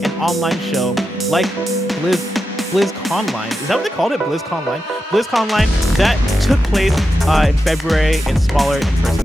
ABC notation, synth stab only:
X:1
M:4/4
L:1/16
Q:"Swing 16ths" 1/4=130
K:Em
V:1 name="Synth stab"
[G,EB] z6 z [G,Ee] z4 [G,EB] z2 | [G,EB] z6 z [G,EB] z6 z | [G,EB] z3 [G,EB] z3 [G,EB] z [G,EB] z [G,EB] z [G,EB] z | z16 |
z16 |]